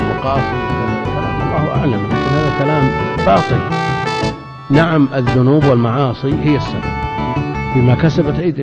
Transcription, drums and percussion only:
0.00 high conga loud
0.00 low conga medium
0.27 low conga medium
0.35 high conga medium
0.61 low conga medium
0.70 high conga medium
0.80 low conga soft
0.88 low conga medium
1.05 high conga medium
1.05 low conga soft
1.23 low conga medium
1.40 high conga medium
1.49 low conga medium
1.68 low conga soft
1.75 high conga loud
1.84 low conga medium
1.93 low conga soft
2.02 low conga soft
2.11 high conga loud
2.11 low conga loud
2.38 low conga medium
2.47 high conga medium
2.74 low conga medium
2.82 high conga medium
2.82 low conga soft
2.91 low conga soft
3.00 low conga loud
3.18 high conga medium
3.18 low conga soft
3.35 low conga medium
3.53 high conga loud
3.61 low conga medium
3.79 low conga soft
3.88 high conga loud
3.96 low conga medium
4.07 low conga soft
4.15 low conga soft
4.22 high conga loud
4.75 high conga medium
5.27 high conga medium
5.62 high conga loud
6.31 high conga medium
6.31 low conga medium
6.59 low conga medium
6.68 high conga medium
6.85 low conga medium
6.94 low conga soft
7.03 high conga medium
7.12 low conga medium
7.38 high conga medium
7.38 low conga medium
7.64 low conga medium
7.71 high conga medium
7.89 low conga medium
8.05 high conga medium
8.05 low conga soft
8.15 low conga medium

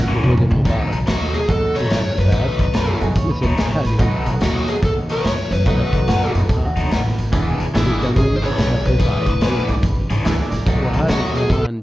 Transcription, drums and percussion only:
0.23 mid tom medium
0.37 mid tom loud
0.51 floor tom medium
0.65 kick loud
0.65 closed hi-hat medium
0.92 closed hi-hat medium
1.07 snare loud
1.07 closed hi-hat medium
1.34 closed hi-hat medium
1.48 kick loud
1.48 closed hi-hat medium
1.76 closed hi-hat medium
1.90 snare loud
1.90 closed hi-hat medium
2.17 snare soft
2.17 closed hi-hat medium
2.32 kick loud
2.32 closed hi-hat medium
2.59 kick medium
2.59 closed hi-hat medium
2.74 snare loud
2.74 closed hi-hat medium
3.01 closed hi-hat medium
3.15 kick loud
3.15 closed hi-hat medium
3.43 closed hi-hat medium
3.57 snare loud
3.57 closed hi-hat medium
3.85 snare soft
3.85 closed hi-hat medium
3.99 kick loud
3.99 closed hi-hat medium
4.26 closed hi-hat medium
4.41 snare loud
4.41 closed hi-hat medium
4.68 closed hi-hat medium
4.83 kick loud
4.83 closed hi-hat medium
5.09 closed hi-hat medium
5.25 snare medium
5.25 closed hi-hat medium
5.51 snare soft
5.51 closed hi-hat medium
5.66 kick loud
5.66 closed hi-hat medium
5.93 kick medium
5.93 closed hi-hat medium
6.08 snare medium
6.08 closed hi-hat medium
6.35 closed hi-hat medium
6.49 kick loud
6.49 closed hi-hat medium
6.77 closed hi-hat medium
6.91 snare loud
6.91 closed hi-hat medium
7.18 closed hi-hat medium
7.33 kick loud
7.33 closed hi-hat medium
7.60 closed hi-hat medium
7.75 snare loud
7.75 closed hi-hat medium
8.02 closed hi-hat medium
8.16 kick loud
8.16 closed hi-hat medium
8.44 closed hi-hat medium
8.58 snare loud
8.58 closed hi-hat medium
8.85 closed hi-hat medium
9.00 kick loud
9.00 closed hi-hat medium
9.26 kick medium
9.26 closed hi-hat medium
9.41 snare medium
9.41 closed hi-hat medium
9.68 closed hi-hat medium
9.83 kick loud
9.83 closed hi-hat medium
10.10 closed hi-hat medium
10.25 snare loud
10.25 closed hi-hat medium
10.52 snare soft
10.52 closed hi-hat medium
10.66 kick loud
10.66 closed hi-hat medium
10.94 closed hi-hat medium
11.08 snare loud
11.08 closed hi-hat medium
11.35 closed hi-hat medium
11.50 kick loud
11.50 closed hi-hat medium

